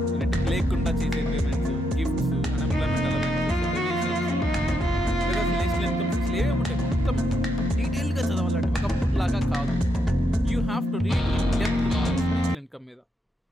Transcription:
Already playing: upright bass F2, ambient pad F3 C4 F4 A#4
0.07 shaker
0.21 kalimba D#3, kick, djembe tone
0.33 upright bass F1, finger snap, shaker
0.47 kalimba C4, djembe slap, djembe tone, djembe bass, shaker
0.60 upright bass F1, kick, shaker
0.74 kalimba C4
0.86 kalimba A#3, djembe bass, shaker
1.00 djembe slap, shaker
1.12 finger snap, shaker
1.26 kalimba F3
1.39 upright bass F2, kick, shaker
1.52 kalimba D#3, kick, djembe slap, djembe tone, shaker
1.65 kalimba C4, shaker
1.91 kalimba C4, kick, shaker
2.05 kalimba D#4, shaker
2.18 upright bass C2, shaker
2.32 kalimba A#3
2.44 kalimba A#3, finger snap, kick, shaker
2.58 kalimba A#3, djembe tone, shaker
2.70 upright bass F1, ambient pad D#4 C5, cello D#4, kick, shaker
2.84 kalimba C4, mid tom, djembe bass
2.97 kalimba A#3, shaker
3.10 mid tom, djembe slap, djembe tone, shaker
3.23 finger snap, shaker
3.37 kalimba F3, djembe slap
3.49 upright bass F2, cello F4, kick, shaker
3.63 kalimba D#3, djembe slap, djembe tone, shaker
3.75 kalimba C4, cello F#4, shaker
3.90 cello F4
4.02 kalimba A#3, shaker
4.16 kalimba F3, shaker
4.28 cello C#4, shaker
4.42 kalimba D#3, cello D#4, kick, djembe tone
4.54 upright bass F1, finger snap, shaker
4.68 kalimba C4, djembe slap, djembe tone, djembe bass, shaker
4.81 upright bass F1, cello F4, kick, shaker
4.94 kalimba C4, mid tom
5.07 kalimba A#3, djembe bass, shaker
5.21 djembe slap, shaker
5.33 finger snap, shaker
5.47 kalimba F3
5.60 upright bass F2, kick, shaker
5.73 kalimba D#3, kick, djembe slap, djembe tone, shaker
5.86 kalimba C4, shaker
6.12 kalimba A#3, kick, shaker
6.26 kalimba F3, shaker
6.39 upright bass C2, shaker
6.52 kalimba D#3
6.65 finger snap, kick, shaker
6.79 kalimba C4, djembe tone, shaker
6.92 upright bass F1, kick, shaker
7.05 kalimba C4, mid tom, djembe bass
7.18 kalimba A#3, shaker
7.31 mid tom, djembe slap, djembe tone, shaker
7.44 finger snap, shaker
7.58 kalimba F3, djembe slap
7.70 upright bass F2, kick, shaker
7.84 kalimba D#3, djembe slap, djembe tone, shaker
7.97 kalimba C4, shaker
8.23 kalimba A#3, shaker
8.37 kalimba F3, shaker
8.49 shaker
8.63 kalimba D#3, kick, djembe tone
8.76 upright bass F1, finger snap, shaker
8.89 kalimba C4, djembe slap, djembe tone, djembe bass, shaker
9.02 upright bass F1, kick, shaker
9.16 kalimba C4, mid tom, djembe bass
9.28 kalimba A#3, djembe bass, shaker
9.41 mid tom, djembe slap, djembe tone, shaker
9.55 finger snap, shaker
9.68 kalimba F3, djembe slap
9.81 upright bass F2, kick, shaker
9.95 kalimba D#3, kick, djembe slap, djembe tone, shaker
10.07 upright bass F1, kalimba C4, shaker
10.33 kalimba A#3, kick, shaker
10.47 kalimba F3, shaker
10.60 high tom
10.74 high tom
11.00 mid tom
11.10 upright bass F1, clean electric guitar C3 F3 A#3, kalimba C4, ambient pad D#4 A#4 C5 F5, kick, open hi-hat, impact, shaker
11.14 clean electric guitar D#4
11.26 mid tom, djembe bass
11.39 shaker
11.52 kalimba A#3, mid tom, open hi-hat, djembe slap, djembe tone, shaker
11.65 cello A#3, finger snap, open hi-hat, shaker
11.79 djembe slap
11.91 upright bass F2, clean electric guitar C3 F3 A#3 D#4, kalimba F3, kick, shaker
12.05 kalimba D#3, open hi-hat, djembe slap, djembe tone, shaker
12.11 cello C#4
12.18 kalimba C4, cello C4, open hi-hat, shaker
12.31 kalimba A#3
12.44 kalimba F3, shaker

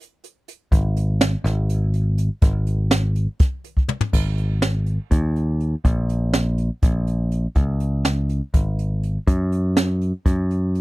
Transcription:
0.00 closed hi-hat
0.24 closed hi-hat
0.48 closed hi-hat
0.72 picked electric bass G#1, kick, closed hi-hat
0.96 closed hi-hat
1.21 snare, closed hi-hat
1.44 picked electric bass G#1, snare, closed hi-hat
1.69 closed hi-hat
1.94 closed hi-hat
2.18 closed hi-hat
2.42 picked electric bass G#1, kick, closed hi-hat
2.67 closed hi-hat
2.91 snare, closed hi-hat
3.15 closed hi-hat
3.40 kick, closed hi-hat
3.64 closed hi-hat
3.77 kick
3.89 mid tom
4.01 floor tom
4.13 picked electric bass G#1, kick, crash
4.38 closed hi-hat
4.62 snare, closed hi-hat
4.86 closed hi-hat
5.11 picked electric bass D#2, kick, closed hi-hat
5.36 closed hi-hat
5.60 closed hi-hat
5.85 picked electric bass A#1, kick, closed hi-hat
6.09 closed hi-hat
6.33 snare, closed hi-hat
6.58 closed hi-hat
6.83 picked electric bass A#1, kick, closed hi-hat
7.07 closed hi-hat
7.31 closed hi-hat
7.55 picked electric bass C#2, kick, closed hi-hat
7.80 closed hi-hat
8.05 snare, closed hi-hat
8.29 closed hi-hat
8.54 picked electric bass G#1, kick, closed hi-hat
8.79 closed hi-hat
9.03 closed hi-hat
9.27 picked electric bass F#2, kick, closed hi-hat
9.52 closed hi-hat
9.77 snare, closed hi-hat
10.01 closed hi-hat
10.26 picked electric bass F#2, kick, closed hi-hat
10.51 closed hi-hat
10.75 closed hi-hat

